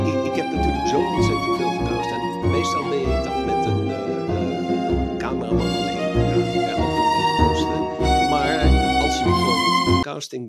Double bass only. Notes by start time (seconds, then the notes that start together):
0.56 C#2
1.18 G#1
1.81 A#1
2.43 F2
3.05 C2
3.66 G2
4.28 F2
4.91 C2
5.53 A#1
6.16 A#1
6.78 D#2
7.39 D#2
8.01 C2
8.62 C2
9.24 F2
9.87 F2